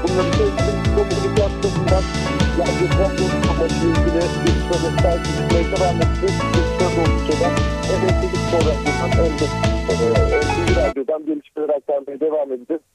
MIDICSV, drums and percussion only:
0, 0, Header, 1, 2, 480
1, 0, Start_track
1, 0, Tempo, 517241
1, 1747, Time_signature, 4, 2, 24, 8
1, 10145, End_track
2, 0, Start_track
2, 0, Title_t, "Drums"
2, 67, Note_on_c, 9, 46, 106
2, 160, Note_off_c, 9, 46, 0
2, 187, Note_on_c, 9, 38, 34
2, 187, Note_on_c, 9, 42, 37
2, 280, Note_off_c, 9, 38, 0
2, 280, Note_off_c, 9, 42, 0
2, 306, Note_on_c, 9, 36, 106
2, 306, Note_on_c, 9, 38, 114
2, 306, Note_on_c, 9, 42, 92
2, 399, Note_off_c, 9, 36, 0
2, 399, Note_off_c, 9, 38, 0
2, 399, Note_off_c, 9, 42, 0
2, 427, Note_on_c, 9, 42, 41
2, 520, Note_off_c, 9, 42, 0
2, 546, Note_on_c, 9, 36, 59
2, 546, Note_on_c, 9, 46, 107
2, 639, Note_off_c, 9, 36, 0
2, 639, Note_off_c, 9, 46, 0
2, 667, Note_on_c, 9, 42, 38
2, 760, Note_off_c, 9, 42, 0
2, 786, Note_on_c, 9, 36, 115
2, 788, Note_on_c, 9, 42, 87
2, 879, Note_off_c, 9, 36, 0
2, 880, Note_off_c, 9, 42, 0
2, 908, Note_on_c, 9, 42, 40
2, 1000, Note_off_c, 9, 42, 0
2, 1027, Note_on_c, 9, 46, 118
2, 1119, Note_off_c, 9, 46, 0
2, 1148, Note_on_c, 9, 42, 39
2, 1241, Note_off_c, 9, 42, 0
2, 1266, Note_on_c, 9, 36, 116
2, 1268, Note_on_c, 9, 38, 111
2, 1268, Note_on_c, 9, 42, 84
2, 1359, Note_off_c, 9, 36, 0
2, 1361, Note_off_c, 9, 38, 0
2, 1361, Note_off_c, 9, 42, 0
2, 1390, Note_on_c, 9, 42, 38
2, 1483, Note_off_c, 9, 42, 0
2, 1509, Note_on_c, 9, 46, 106
2, 1509, Note_on_c, 9, 48, 60
2, 1602, Note_off_c, 9, 46, 0
2, 1602, Note_off_c, 9, 48, 0
2, 1630, Note_on_c, 9, 42, 41
2, 1630, Note_on_c, 9, 47, 75
2, 1723, Note_off_c, 9, 42, 0
2, 1723, Note_off_c, 9, 47, 0
2, 1746, Note_on_c, 9, 36, 125
2, 1749, Note_on_c, 9, 42, 103
2, 1749, Note_on_c, 9, 49, 105
2, 1839, Note_off_c, 9, 36, 0
2, 1842, Note_off_c, 9, 42, 0
2, 1842, Note_off_c, 9, 49, 0
2, 1870, Note_on_c, 9, 42, 43
2, 1963, Note_off_c, 9, 42, 0
2, 1989, Note_on_c, 9, 46, 109
2, 2082, Note_off_c, 9, 46, 0
2, 2109, Note_on_c, 9, 42, 39
2, 2201, Note_off_c, 9, 42, 0
2, 2227, Note_on_c, 9, 36, 119
2, 2229, Note_on_c, 9, 38, 117
2, 2229, Note_on_c, 9, 42, 99
2, 2320, Note_off_c, 9, 36, 0
2, 2322, Note_off_c, 9, 38, 0
2, 2322, Note_off_c, 9, 42, 0
2, 2349, Note_on_c, 9, 42, 43
2, 2442, Note_off_c, 9, 42, 0
2, 2469, Note_on_c, 9, 46, 113
2, 2562, Note_off_c, 9, 46, 0
2, 2589, Note_on_c, 9, 42, 40
2, 2682, Note_off_c, 9, 42, 0
2, 2707, Note_on_c, 9, 36, 125
2, 2709, Note_on_c, 9, 42, 99
2, 2800, Note_off_c, 9, 36, 0
2, 2802, Note_off_c, 9, 42, 0
2, 2830, Note_on_c, 9, 42, 42
2, 2922, Note_off_c, 9, 42, 0
2, 2949, Note_on_c, 9, 46, 122
2, 3042, Note_off_c, 9, 46, 0
2, 3069, Note_on_c, 9, 42, 43
2, 3162, Note_off_c, 9, 42, 0
2, 3187, Note_on_c, 9, 36, 123
2, 3189, Note_on_c, 9, 38, 115
2, 3189, Note_on_c, 9, 42, 92
2, 3280, Note_off_c, 9, 36, 0
2, 3282, Note_off_c, 9, 38, 0
2, 3282, Note_off_c, 9, 42, 0
2, 3308, Note_on_c, 9, 42, 42
2, 3401, Note_off_c, 9, 42, 0
2, 3427, Note_on_c, 9, 46, 113
2, 3520, Note_off_c, 9, 46, 0
2, 3548, Note_on_c, 9, 42, 45
2, 3641, Note_off_c, 9, 42, 0
2, 3666, Note_on_c, 9, 42, 100
2, 3667, Note_on_c, 9, 36, 124
2, 3759, Note_off_c, 9, 42, 0
2, 3760, Note_off_c, 9, 36, 0
2, 3787, Note_on_c, 9, 42, 43
2, 3880, Note_off_c, 9, 42, 0
2, 3908, Note_on_c, 9, 46, 101
2, 4000, Note_off_c, 9, 46, 0
2, 4028, Note_on_c, 9, 42, 39
2, 4121, Note_off_c, 9, 42, 0
2, 4147, Note_on_c, 9, 36, 118
2, 4147, Note_on_c, 9, 38, 123
2, 4147, Note_on_c, 9, 42, 97
2, 4240, Note_off_c, 9, 36, 0
2, 4240, Note_off_c, 9, 38, 0
2, 4240, Note_off_c, 9, 42, 0
2, 4267, Note_on_c, 9, 42, 43
2, 4360, Note_off_c, 9, 42, 0
2, 4388, Note_on_c, 9, 46, 114
2, 4480, Note_off_c, 9, 46, 0
2, 4507, Note_on_c, 9, 42, 41
2, 4600, Note_off_c, 9, 42, 0
2, 4627, Note_on_c, 9, 36, 127
2, 4628, Note_on_c, 9, 42, 97
2, 4720, Note_off_c, 9, 36, 0
2, 4721, Note_off_c, 9, 42, 0
2, 4748, Note_on_c, 9, 42, 42
2, 4841, Note_off_c, 9, 42, 0
2, 4868, Note_on_c, 9, 46, 114
2, 4960, Note_off_c, 9, 46, 0
2, 4988, Note_on_c, 9, 42, 42
2, 5080, Note_off_c, 9, 42, 0
2, 5107, Note_on_c, 9, 36, 125
2, 5107, Note_on_c, 9, 38, 115
2, 5107, Note_on_c, 9, 42, 92
2, 5200, Note_off_c, 9, 36, 0
2, 5200, Note_off_c, 9, 38, 0
2, 5200, Note_off_c, 9, 42, 0
2, 5226, Note_on_c, 9, 42, 43
2, 5319, Note_off_c, 9, 42, 0
2, 5346, Note_on_c, 9, 46, 107
2, 5439, Note_off_c, 9, 46, 0
2, 5467, Note_on_c, 9, 42, 45
2, 5559, Note_off_c, 9, 42, 0
2, 5587, Note_on_c, 9, 36, 127
2, 5587, Note_on_c, 9, 42, 97
2, 5680, Note_off_c, 9, 36, 0
2, 5680, Note_off_c, 9, 42, 0
2, 5706, Note_on_c, 9, 42, 41
2, 5799, Note_off_c, 9, 42, 0
2, 5826, Note_on_c, 9, 46, 101
2, 5919, Note_off_c, 9, 46, 0
2, 5947, Note_on_c, 9, 42, 40
2, 6040, Note_off_c, 9, 42, 0
2, 6067, Note_on_c, 9, 36, 122
2, 6067, Note_on_c, 9, 38, 123
2, 6067, Note_on_c, 9, 42, 96
2, 6160, Note_off_c, 9, 36, 0
2, 6160, Note_off_c, 9, 38, 0
2, 6160, Note_off_c, 9, 42, 0
2, 6187, Note_on_c, 9, 42, 44
2, 6280, Note_off_c, 9, 42, 0
2, 6308, Note_on_c, 9, 46, 104
2, 6400, Note_off_c, 9, 46, 0
2, 6428, Note_on_c, 9, 42, 41
2, 6521, Note_off_c, 9, 42, 0
2, 6547, Note_on_c, 9, 36, 127
2, 6547, Note_on_c, 9, 42, 91
2, 6640, Note_off_c, 9, 36, 0
2, 6640, Note_off_c, 9, 42, 0
2, 6667, Note_on_c, 9, 42, 41
2, 6760, Note_off_c, 9, 42, 0
2, 6787, Note_on_c, 9, 46, 108
2, 6880, Note_off_c, 9, 46, 0
2, 6907, Note_on_c, 9, 42, 43
2, 7000, Note_off_c, 9, 42, 0
2, 7027, Note_on_c, 9, 36, 127
2, 7027, Note_on_c, 9, 38, 122
2, 7027, Note_on_c, 9, 42, 90
2, 7120, Note_off_c, 9, 36, 0
2, 7120, Note_off_c, 9, 38, 0
2, 7120, Note_off_c, 9, 42, 0
2, 7147, Note_on_c, 9, 42, 43
2, 7240, Note_off_c, 9, 42, 0
2, 7267, Note_on_c, 9, 46, 105
2, 7360, Note_off_c, 9, 46, 0
2, 7387, Note_on_c, 9, 42, 43
2, 7480, Note_off_c, 9, 42, 0
2, 7506, Note_on_c, 9, 42, 93
2, 7507, Note_on_c, 9, 36, 123
2, 7599, Note_off_c, 9, 42, 0
2, 7600, Note_off_c, 9, 36, 0
2, 7627, Note_on_c, 9, 42, 40
2, 7720, Note_off_c, 9, 42, 0
2, 7746, Note_on_c, 9, 46, 99
2, 7839, Note_off_c, 9, 46, 0
2, 7866, Note_on_c, 9, 38, 37
2, 7866, Note_on_c, 9, 42, 37
2, 7959, Note_off_c, 9, 38, 0
2, 7959, Note_off_c, 9, 42, 0
2, 7987, Note_on_c, 9, 36, 120
2, 7987, Note_on_c, 9, 38, 122
2, 7987, Note_on_c, 9, 42, 92
2, 8080, Note_off_c, 9, 36, 0
2, 8080, Note_off_c, 9, 38, 0
2, 8080, Note_off_c, 9, 42, 0
2, 8106, Note_on_c, 9, 42, 42
2, 8199, Note_off_c, 9, 42, 0
2, 8226, Note_on_c, 9, 46, 105
2, 8319, Note_off_c, 9, 46, 0
2, 8346, Note_on_c, 9, 42, 40
2, 8439, Note_off_c, 9, 42, 0
2, 8467, Note_on_c, 9, 36, 121
2, 8467, Note_on_c, 9, 42, 89
2, 8560, Note_off_c, 9, 36, 0
2, 8560, Note_off_c, 9, 42, 0
2, 8586, Note_on_c, 9, 42, 40
2, 8679, Note_off_c, 9, 42, 0
2, 8708, Note_on_c, 9, 46, 111
2, 8800, Note_off_c, 9, 46, 0
2, 8827, Note_on_c, 9, 42, 40
2, 8920, Note_off_c, 9, 42, 0
2, 8947, Note_on_c, 9, 36, 127
2, 8948, Note_on_c, 9, 38, 117
2, 8948, Note_on_c, 9, 42, 88
2, 9040, Note_off_c, 9, 36, 0
2, 9040, Note_off_c, 9, 38, 0
2, 9040, Note_off_c, 9, 42, 0
2, 9069, Note_on_c, 9, 42, 39
2, 9162, Note_off_c, 9, 42, 0
2, 9188, Note_on_c, 9, 46, 100
2, 9281, Note_off_c, 9, 46, 0
2, 9309, Note_on_c, 9, 42, 41
2, 9401, Note_off_c, 9, 42, 0
2, 9427, Note_on_c, 9, 36, 121
2, 9429, Note_on_c, 9, 42, 90
2, 9520, Note_off_c, 9, 36, 0
2, 9522, Note_off_c, 9, 42, 0
2, 9549, Note_on_c, 9, 42, 37
2, 9642, Note_off_c, 9, 42, 0
2, 9668, Note_on_c, 9, 46, 103
2, 9761, Note_off_c, 9, 46, 0
2, 9789, Note_on_c, 9, 42, 38
2, 9881, Note_off_c, 9, 42, 0
2, 9907, Note_on_c, 9, 36, 118
2, 9907, Note_on_c, 9, 38, 121
2, 9907, Note_on_c, 9, 42, 90
2, 10000, Note_off_c, 9, 36, 0
2, 10000, Note_off_c, 9, 38, 0
2, 10000, Note_off_c, 9, 42, 0
2, 10027, Note_on_c, 9, 42, 40
2, 10120, Note_off_c, 9, 42, 0
2, 10145, End_track
0, 0, End_of_file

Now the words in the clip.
Bunları söyleyelim. Stadından Lazio Trabzonspor maçı ile ilgili gelişmeleri takip etmeye devam edeceğiz. Gelişmeler oldukça da hem NTV Spor Radyo'dan hem de e, NTV Radyo'dan gelişmeleri aktarmaya devam edeceğiz.